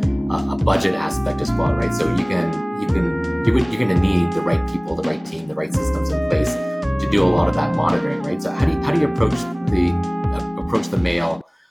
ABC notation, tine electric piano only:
X:1
M:4/4
L:1/8
Q:"Swing 16ths" 1/4=84
K:Dblyd
V:1 name="Tine electric piano"
[A,CDEF]4 [A,B,C=DF]4 | [F,B,CDF]3 [F,A,CEg]4- [F,A,CEg] | [F,CDEA]4 [F,A,B,C=D]4 | [F,B,CDG]3 [F,A,CEg]4- [F,A,CEg] |]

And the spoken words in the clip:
uh, a budget aspect as well, right? So you can, you can, you would, you're going to need the right people, the right team, the right systems in place to do a lot of that monitoring, right? So how do you, how do you approach the, uh, approach the mail